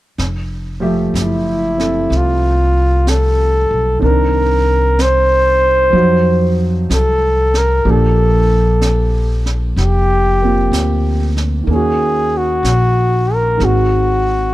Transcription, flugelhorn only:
1.17 E4
2.17 F4
3.09 A4
4.01 A4 A#4
5.01 C5
6.94 A4
7.58 A#4
7.90 A4
9.79 G4
11.72 G#4
12.37 F#4
13.34 A#4
13.65 F#4

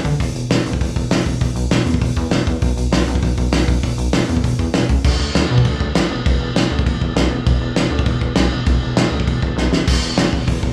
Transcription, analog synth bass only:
0.05 D3
0.20 E1
0.35 E1
0.50 E1
0.67 E1
0.81 E1
0.96 E1
1.11 E1
1.26 E1
1.41 E1
1.55 B1
1.70 E1
1.85 E2
2.01 E1
2.17 E2
2.31 E1
2.47 E2
2.62 B1
2.77 B1
2.92 B1
3.07 B1
3.23 B1
3.38 B1
3.52 B1
3.68 B1
3.83 E1
3.98 B1
4.13 E1
4.29 E2
4.44 E1
4.59 E2
4.74 E1
4.90 C#2
5.05 D2
5.19 D2
5.35 D2
5.51 B2
5.65 D2
5.80 D2
5.95 A1
6.10 E1
6.26 E1
6.40 E1
6.55 E1
6.71 D2
6.86 E1
7.01 E1
7.16 B1
7.30 E1
7.46 E1
7.61 E1
7.76 E1
7.91 D2
8.06 E1
8.22 E1
8.36 B1
8.52 E1
8.66 E1
8.82 E1
8.96 E1
9.11 D2
9.27 E1
9.42 E1
9.56 B1
9.71 E1
9.88 E1
10.01 E1
10.17 E1
10.33 E1
10.47 E1
10.62 E1

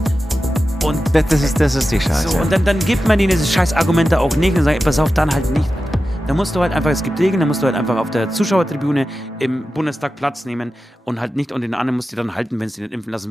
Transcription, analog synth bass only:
0.31 C2
0.44 C2
0.81 A1
0.93 A1
1.19 G1
1.31 G1
1.43 G1
1.81 G1
1.94 G1
2.31 G1
2.44 G1
2.81 G1
2.94 G1
3.19 G2
3.31 B1
3.44 B1
3.81 G2
3.94 B1
4.31 B1
4.44 B1
4.81 G1
4.94 G1
5.19 A1
5.31 A1
5.44 A1
5.56 A1
5.94 A1

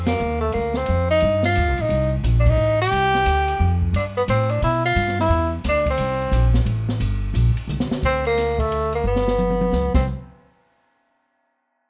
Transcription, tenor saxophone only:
0.08 A#3
0.41 A3
0.54 A#3
0.77 C4
1.11 D#4
1.45 F4
1.81 D#4
2.40 D4
2.49 D#4
2.82 G4
3.96 D4
4.17 B3
4.30 C4
4.51 D4
4.64 E4
4.86 F4
5.21 E4
5.69 D4
5.90 C4
8.05 C4
8.27 A#3
8.60 A3
8.95 A#3
9.07 B3
9.95 C4

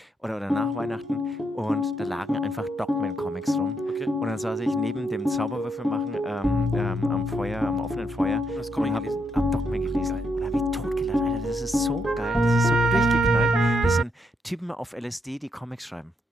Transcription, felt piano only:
0.50 C#4
0.80 F4
1.09 C#4
1.39 F4
1.69 C#4
1.99 F4
2.29 C#4
2.58 A#4
2.88 C#4
3.18 G#4
3.47 C#4
3.77 F#4
4.07 C#4
4.36 F#4
4.66 C#4
4.96 F#4
5.25 C#4
5.55 A#4
5.85 C#4
6.14 G#4
6.44 C#4
6.73 F4
7.02 C#4
7.32 F4
7.61 C#4
7.90 F4
8.20 C#4
8.49 A#4
8.78 C#4
9.07 G#4
9.36 C#4
9.66 F#4
9.95 C#4
10.24 F#4
10.54 C#4
10.84 F#4
11.14 C#4
11.44 A#4
11.74 C#4
12.04 G#4
12.35 A#3
12.64 F4
12.94 A#3
13.24 A#4
13.53 A#3
13.83 A#4

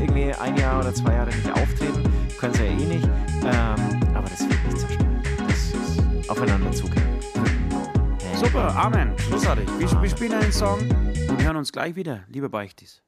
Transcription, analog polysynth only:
0.08 G#3 C#4 D#4 F#4
0.46 G#3 C#4 D#4 F#4
0.71 G#3 C#4 D#4 F#4
1.06 G#3 C#4 D#4 F#4
1.44 G#3 C#4 D#4 F#4
1.80 G#3 C#4 D#4 F#4
2.05 G#3 C#4 D#4 F#4
2.43 G#3 C#4 D#4 F#4
2.67 G#3 C#4 D#4 F#4
3.03 G#3 C#4 D#4 F#4
3.41 G#3 C#4 D#4 F#4
3.77 G#3 C#4 D#4 F#4
4.01 G#3 B3 C#4 F#4
4.40 G#3 B3 C#4 F#4
4.64 G#3 B3 C#4 F#4
5.00 G#3 B3 C#4 F#4
5.38 G#3 B3 C#4 F#4
5.73 G#3 B3 C#4 F#4
5.98 G#3 B3 C#4 F#4
6.36 G#3 B3 C#4 F#4
6.61 G#3 B3 C#4 F#4
6.97 G#3 B3 C#4 F#4
7.35 G#3 B3 C#4 F#4
7.71 G#3 B3 C#4 F#4
7.95 G#3 C#4 D#4 F#4
8.33 G#3 C#4 D#4 F#4
8.57 G#3 C#4 D#4 F#4
8.93 G#3 C#4 D#4 F#4
9.31 G#3 C#4 D#4 F#4
9.67 G#3 C#4 D#4 F#4
9.91 G#3 C#4 D#4 F#4
10.30 G#3 C#4 D#4 F#4
10.54 G#3 C#4 D#4 F#4
10.90 G#3 C#4 D#4 F#4
11.28 G#3 C#4 D#4 F#4

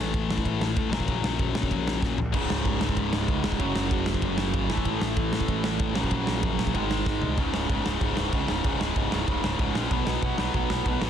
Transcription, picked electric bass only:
0.00 A1
0.14 A1
0.30 A1
0.45 A1
0.77 A2
0.92 A#1
1.08 A#1
1.24 A#1
1.40 A#1
1.56 A#1
1.71 A#1
2.02 A#2
2.18 A#1
2.34 C#1
2.50 C#1
2.65 C#1
2.81 C#1
2.96 C#1
3.28 C#2
3.44 C#1
3.60 F#1
3.76 F#1
3.91 F#1
4.07 F#1
4.22 F#1
4.54 G#1
4.70 A1
4.85 A1
5.01 A1
5.17 A1
5.33 A1
5.48 A1
5.80 A1
5.97 A#1
6.11 A#1
6.28 A#1
6.43 A#1
6.59 A#1
6.75 G#1
7.06 G#2
7.23 C2
7.38 C#1
7.54 C#1
7.69 C#1
7.86 C#1
8.01 C#1
8.18 C#1
8.33 C#2
8.49 C#1
8.64 C#1
8.81 C#1
8.96 C#1
9.13 C#1
9.28 C#1
9.44 C#1
9.59 C#1
9.76 A#1
9.91 B1
10.07 B1
10.22 B1
10.39 B1
10.55 B1
10.70 B1
10.86 B1
11.02 A1

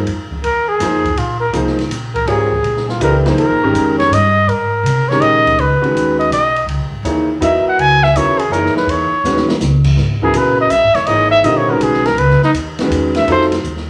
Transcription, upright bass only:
0.06 F2
0.31 muted upright bass stroke
0.44 D#2
0.80 F2
1.16 A#1
1.53 C2
1.89 A#1
2.25 G#1
2.63 A#1
3.00 C#2
3.36 D#2
3.49 A#1
3.62 G#1
3.73 F2
4.10 G2
4.47 G#2
4.83 C3
5.20 A#2
5.57 C#2
5.82 muted upright bass stroke
5.94 D#2
6.30 B1
6.67 C#2
6.79 B1
6.90 G#1
7.03 D#2
7.40 E2
7.65 muted upright bass stroke
7.78 C#2
8.14 D#2
8.50 F#2
8.75 muted upright bass stroke
8.86 E2
9.12 muted upright bass stroke
9.24 D#2
9.48 muted upright bass stroke
9.60 C#2
9.96 G#1
10.33 A#1
10.70 B1
10.82 G#1
10.94 E1
11.06 G#1
11.43 A#1
11.80 B1
12.17 C#2
12.41 muted upright bass stroke
12.53 D#2
12.90 E2
13.27 F2
13.64 D#2

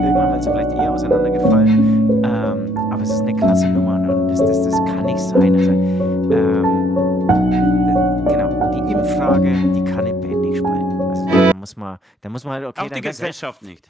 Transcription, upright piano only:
Already playing: B1 D4 F#5
0.15 C#5
0.47 D5
0.79 F#5
1.11 B4 D5
1.44 A2 C#5
1.77 C#4
2.09 B4
2.43 C#5
2.76 A5
3.09 C#5
3.42 F#2 E5
3.75 C#4
4.08 C#5
4.39 A4 C#5
4.73 A5
5.04 C#5
5.35 F#2 B4
5.68 C#4
6.00 C#5
6.30 A4
6.63 A5
6.96 C#5
7.29 B1 F#5
7.62 D4
7.95 C#5
8.26 D5
8.61 F#5
8.95 D5
9.27 F#2 C#5
9.63 C#4
9.98 C#5
10.31 G#4
10.65 G#5
10.99 C#5
11.33 F#2

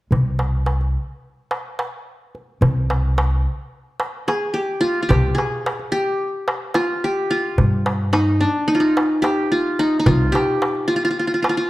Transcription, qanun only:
4.28 G#4
4.54 G4
4.81 F4
5.03 F4
5.09 G4
5.35 G#4
5.92 G4
6.75 F4
7.04 G4
7.31 F4
8.13 D#4
8.40 D4
8.68 D#4
8.75 F4
8.80 D#4
9.22 G4
9.52 F4
9.79 D#4
9.99 D#4
10.06 F4
10.32 G4
10.88 F4
10.96 F4
11.05 F4
11.11 F4
11.19 F4
11.27 F4
11.34 F4
11.42 F4
11.49 F4
11.57 F4

